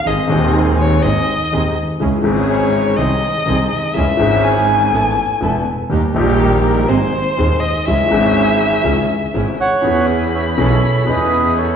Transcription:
<<
  \new Staff \with { instrumentName = "Violin" } { \time 4/4 \key cis \minor \tempo 4 = 123 dis''4 r8 cis''8 dis''4. r8 | r4 cis''4 dis''4. dis''8 | e''4 gis''2~ gis''8 r8 | r4 ais'4 bis'4. dis''8 |
e''2.~ e''8 r8 | \key e \major b''1 | }
  \new Staff \with { instrumentName = "Bandoneon" } { \time 4/4 \key cis \minor r1 | r1 | r1 | r1 |
r2. r8 <cis'' fis''>8~ | \key e \major <cis'' fis''>8 r8 <cis'' e''>8 <a' cis''>4 <b' dis''>4 <a' cis''>8 | }
  \new Staff \with { instrumentName = "String section" } { \time 4/4 \key cis \minor <bis dis' gis'>8 <bis dis' gis'>4. <bis dis' gis'>8 r8 <bis dis' gis'>8 r8 | <cis' e' gis'>8 <cis' e' gis'>4. <bis dis' gis'>8 r8 <bis dis' gis'>8 r8 | <cis' e' gis'>8 <cis' e' gis'>4. <b e' a'>8 r8 <b e' a'>8 r8 | <ais dis' g'>8 <ais dis' g'>4. <bis dis' gis'>8 r8 <bis dis' gis'>8 r8 |
<cis' e' gis'>8 <cis' e' gis'>4. <cis' e' gis'>8 r8 <cis' e' gis'>8 r8 | \key e \major <cis' e' gis'>4. <cis' e' gis'>8 r8 <cis' e' gis'>4. | }
  \new Staff \with { instrumentName = "Grand piano" } { \clef bass \time 4/4 \key cis \minor <gis,, gis, dis gis bis gis'>8 <dis,, dis, dis gis bis gis'>4. <gis,, gis, dis gis bis gis'>8 r8 <dis,, dis, dis gis bis gis'>8 r8 | <cis, cis e gis cis' gis'>8 <gis,, gis, e gis cis' gis'>4. <bis,, bis, dis gis bis gis'>8 r8 <bis,, bis, dis gis bis gis'>8 r8 | <cis, cis e gis cis' gis'>8 <gis,, gis, e gis cis' gis'>4. <a,, a, e a b a'>8 r8 <e,, e, e a b a'>8 r8 | <dis, dis g ais g'>8 <ais,, ais, dis g ais g'>4. <gis,, gis, dis gis bis gis'>8 r8 <dis,, dis, dis gis bis gis'>8 r8 |
<cis, cis e gis cis' gis'>8 <gis,, gis, e gis cis' gis'>4. <cis, cis e gis cis' gis'>8 r8 <gis,, gis, e gis cis' gis'>8 r8 | \key e \major <e, e b cis' gis'>4. <b,, b, e b cis' gis'>8 r8 <e, e b cis' gis'>4. | }
  \new Staff \with { instrumentName = "Double bass" } { \clef bass \time 4/4 \key cis \minor gis,,8 dis,4. gis,,8 r8 dis,8 r8 | cis,8 gis,,4. bis,,8 r8 bis,,8 r8 | cis,8 gis,,4. a,,8 r8 e,,8 r8 | dis,8 ais,,4. gis,,8 r8 dis,8 r8 |
cis,8 gis,,4. cis,8 r8 gis,,8 r8 | \key e \major e,4. b,,8 r8 e,4. | }
>>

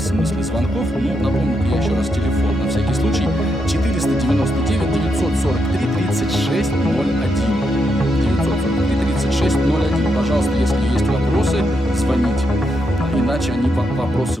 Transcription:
<<
  \new Staff \with { instrumentName = "Synth texture" } { \time 4/4 \key cis \minor \tempo 4 = 117 fis''1~ | fis''1~ | fis''1~ | fis''1~ |
fis''1~ | fis''1~ | fis''1 | }
  \new Staff \with { instrumentName = "String machine" } { \time 4/4 \key cis \minor << { cis''1~ | cis''1~ | cis''1 | b'1~ |
b'1~ | b'1~ | b'1 | } \\ { <gis cis' e'>1~ | <gis cis' e'>1~ | <gis cis' e'>1~ | <gis cis' e'>1~ |
<gis cis' e'>1~ | <gis cis' e'>1~ | <gis cis' e'>1 | } >> }
  \new Staff \with { instrumentName = "Synth arpeggio sound" } { \clef bass \time 4/4 \key cis \minor fis,16 e16 gis16 cis,16 fis,16 cis,16 cis,16 cis16 cis,16 gis,16 cis16 cis,16 fis,16 e16 gis16 cis,16 | fis,16 cis,16 cis,16 cis16 cis,16 gis,16 cis16 cis,16 fis,16 e16 gis16 cis,16 fis,16 cis,16 cis,16 cis16 | cis,16 gis,16 cis16 cis,16 fis,16 e16 gis16 cis,16 fis,16 cis,16 fis,16 cis,16 fis,16 b,16 gis,16 gis,16 | cis,16 gis,16 cis16 cis,16 fis,16 e16 gis16 cis,16 fis,16 cis,16 cis,16 cis16 cis,16 gis,16 cis16 cis,16 |
fis,16 e16 gis16 cis,16 fis,16 cis,16 cis,16 cis16 cis,16 gis,16 cis16 cis,16 fis,16 e16 gis16 cis,16 | fis,16 cis,16 cis,16 cis16 cis,16 gis,16 cis16 cis,16 fis,16 e16 gis16 cis,16 fis,16 cis,16 cis,16 cis16 | cis,16 gis,16 cis16 cis,16 fis,16 e16 gis16 cis,16 fis,16 cis,16 e,16 gis,16 cis16 e,16 b,16 e,16 | }
  \new Staff \with { instrumentName = "Sub bass" } { \clef bass \time 4/4 \key cis \minor cis,1~ | cis,1~ | cis,1 | cis,1~ |
cis,1~ | cis,1~ | cis,1 | }
>>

